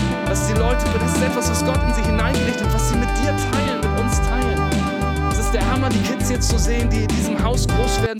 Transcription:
Already playing: synth arpeggio sound E3, analog synth pad G3 D4 E4, tenor saxophone D4
0.11 synth arpeggio sound B3, closed hi-hat
0.26 picked electric bass B1, synth arpeggio sound E3, tenor saxophone D4, closed hi-hat
0.41 picked electric bass B1, synth arpeggio sound D4, closed hi-hat
0.56 picked electric bass E2, synth arpeggio sound E3, kick, closed hi-hat
0.71 synth arpeggio sound B3, closed hi-hat
0.86 picked electric bass E2, synth arpeggio sound E3, snare, closed hi-hat
1.00 picked electric bass E2, synth arpeggio sound D4, closed hi-hat
1.15 picked electric bass E2, synth arpeggio sound E3, snare, closed hi-hat
1.30 synth arpeggio sound B3, closed hi-hat
1.45 picked electric bass E2, synth arpeggio sound E3, closed hi-hat
1.60 picked electric bass E2, synth arpeggio sound D4, closed hi-hat
1.75 picked electric bass E2, synth arpeggio sound E3, kick, closed hi-hat
1.89 synth arpeggio sound B3, closed hi-hat
2.04 picked electric bass E2, synth arpeggio sound E3, kick, closed hi-hat
2.19 picked electric bass E2, synth arpeggio sound D4, closed hi-hat
2.34 picked electric bass E1, synth arpeggio sound E3, tenor saxophone B4, snare, closed hi-hat
2.49 synth arpeggio sound B3, closed hi-hat
2.64 picked electric bass B2, synth arpeggio sound E3, tenor saxophone A4, kick, closed hi-hat
2.79 picked electric bass B2, synth arpeggio sound D4, closed hi-hat
2.93 picked electric bass G1, synth arpeggio sound G3, analog synth pad G3 B3, tenor saxophone G4, kick, closed hi-hat
3.08 synth arpeggio sound D4, closed hi-hat
3.23 picked electric bass G2, synth arpeggio sound G3, closed hi-hat
3.38 picked electric bass G1, synth arpeggio sound G4, closed hi-hat
3.53 picked electric bass G1, synth arpeggio sound G3, tenor saxophone A4, snare, closed hi-hat
3.68 synth arpeggio sound D4, closed hi-hat
3.83 picked electric bass D2, synth arpeggio sound G3, tenor saxophone G4, closed hi-hat
3.97 picked electric bass G1, synth arpeggio sound G4, closed hi-hat
4.12 picked electric bass D2, synth arpeggio sound G3, kick, closed hi-hat
4.27 synth arpeggio sound D4, closed hi-hat
4.42 picked electric bass D2, synth arpeggio sound G3, closed hi-hat
4.57 picked electric bass D2, synth arpeggio sound G4, closed hi-hat
4.72 picked electric bass D2, synth arpeggio sound G3, snare, closed hi-hat
4.87 synth arpeggio sound D4, closed hi-hat
5.01 picked electric bass D2, synth arpeggio sound G3, closed hi-hat
5.16 picked electric bass D2, synth arpeggio sound G4, closed hi-hat
5.31 picked electric bass G1, synth arpeggio sound G3, kick, closed hi-hat
5.46 synth arpeggio sound D4, closed hi-hat
5.61 picked electric bass G1, synth arpeggio sound G3, snare, closed hi-hat
5.76 picked electric bass G1, synth arpeggio sound G4, closed hi-hat
5.91 synth arpeggio sound G3, snare, closed hi-hat
6.05 synth arpeggio sound D4, closed hi-hat
6.20 picked electric bass G1, synth arpeggio sound G3, closed hi-hat
6.35 picked electric bass G1, synth arpeggio sound G4, kick, closed hi-hat
6.50 picked electric bass D2, synth arpeggio sound G3, kick, closed hi-hat
6.65 synth arpeggio sound D4, closed hi-hat
6.80 picked electric bass G1, synth arpeggio sound G3, kick, closed hi-hat
6.95 picked electric bass G1, synth arpeggio sound G4, closed hi-hat
7.09 picked electric bass D2, synth arpeggio sound G3, snare, closed hi-hat
7.24 synth arpeggio sound D4, closed hi-hat, high tom
7.39 picked electric bass G1, synth arpeggio sound G3, kick, closed hi-hat, mid tom
7.54 picked electric bass G1, synth arpeggio sound G4, closed hi-hat, mid tom
7.69 picked electric bass A1, synth arpeggio sound E3, analog polysynth G3 A3 C4 E4 G4, tenor saxophone G4, analog synth pad A4 E5 G5 C6, kick, closed hi-hat, mid tom
7.84 synth arpeggio sound A3, closed hi-hat
7.98 picked electric bass A2, synth arpeggio sound E3, closed hi-hat

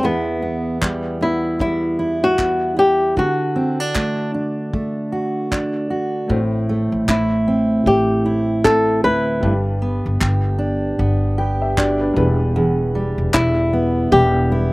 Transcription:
Already playing: steel-string acoustic guitar B3
0.03 steel-string acoustic guitar E2 E4, nylon-string guitar B3
0.42 steel-string acoustic guitar B3
0.82 steel-string acoustic guitar G3, kick, clap
1.21 steel-string acoustic guitar B3, nylon-string guitar E4
1.59 steel-string acoustic guitar G3, nylon-string guitar E4, kick
1.99 steel-string acoustic guitar E4
2.24 nylon-string guitar F#4
2.38 steel-string acoustic guitar B3, kick, clap
2.77 steel-string acoustic guitar E4, nylon-string guitar G4
3.17 steel-string acoustic guitar D3 F#4, nylon-string guitar F#4, kick
3.56 steel-string acoustic guitar C4
3.80 steel-string acoustic guitar D4
3.95 steel-string acoustic guitar A3, kick, clap
4.34 steel-string acoustic guitar D4
4.73 steel-string acoustic guitar A3, kick
5.12 steel-string acoustic guitar F#4
5.51 steel-string acoustic guitar D4, kick, clap
5.90 steel-string acoustic guitar F#4
6.28 upright bass A1, steel-string acoustic guitar A2, upright piano A3 C4 E4, kick
6.69 steel-string acoustic guitar A3
6.92 upright bass A1
7.08 upright bass A1, steel-string acoustic guitar E4, nylon-string guitar E4, kick, clap
7.48 steel-string acoustic guitar C4
7.86 upright bass A1, steel-string acoustic guitar A3, nylon-string guitar G4, kick
8.26 steel-string acoustic guitar E4
8.64 steel-string acoustic guitar C4, nylon-string guitar A4, kick, clap
9.04 upright bass D2, steel-string acoustic guitar E4, nylon-string guitar B4
9.41 upright bass G1, steel-string acoustic guitar G2, upright piano G3 D4 B4, kick
9.82 steel-string acoustic guitar B3
10.06 upright bass G1
10.21 upright bass G1, steel-string acoustic guitar G4, kick, clap
10.59 steel-string acoustic guitar D4
10.99 upright bass G1, steel-string acoustic guitar B3, kick
11.38 steel-string acoustic guitar G4, upright piano B4 G5
11.62 upright piano G4 E5
11.77 steel-string acoustic guitar D4, upright piano F#4 D5, kick, clap
12.00 upright piano D4 B4
12.14 upright bass E1, steel-string acoustic guitar E2, upright piano G3 E4 B4, kick
12.56 steel-string acoustic guitar E2
12.95 steel-string acoustic guitar G3
13.18 upright bass E1
13.34 upright bass E1, nylon-string guitar E4, steel-string acoustic guitar E4, kick, clap
13.73 steel-string acoustic guitar B3
14.12 upright bass E1, steel-string acoustic guitar G3, nylon-string guitar G4, kick
14.50 upright piano G3 E4 B4, steel-string acoustic guitar E4

